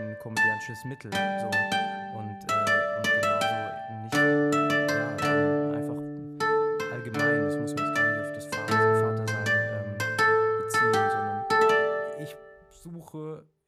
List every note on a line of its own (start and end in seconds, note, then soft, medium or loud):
0.00 1.42 C5 medium
0.00 1.45 D5 medium
0.37 1.52 A5 medium
1.12 3.39 G3 medium
1.12 1.71 G5 medium
1.52 2.97 A5 medium
1.72 3.27 G5 medium
2.49 3.22 E5 medium
2.67 3.04 D5 medium
3.04 4.14 D5 medium
3.23 4.52 E5 medium
3.41 4.97 G5 medium
4.12 5.21 D3 medium
4.12 4.69 D5 loud
4.52 5.18 E5 medium
4.70 5.24 D5 medium
4.88 6.79 C5 medium
5.18 7.13 D3 medium
5.18 6.90 E5 medium
5.25 7.09 D5 medium
6.40 8.60 A4 medium
6.80 8.52 C5 medium
7.14 9.44 D3 soft
7.19 7.95 D5 medium
7.77 9.49 E5 medium
7.95 9.46 D5 medium
8.52 9.27 C5 medium
8.68 10.91 A2 medium
8.68 9.05 A4 medium
9.05 10.18 G4 medium
9.28 9.99 C5 medium
9.46 11.31 D5 medium
10.00 11.98 C5 medium
10.18 10.73 A4 medium
10.74 11.50 A4 medium
10.93 13.29 G4 medium
11.50 13.67 A4 medium
11.61 13.33 E5 medium
11.69 13.67 D5 medium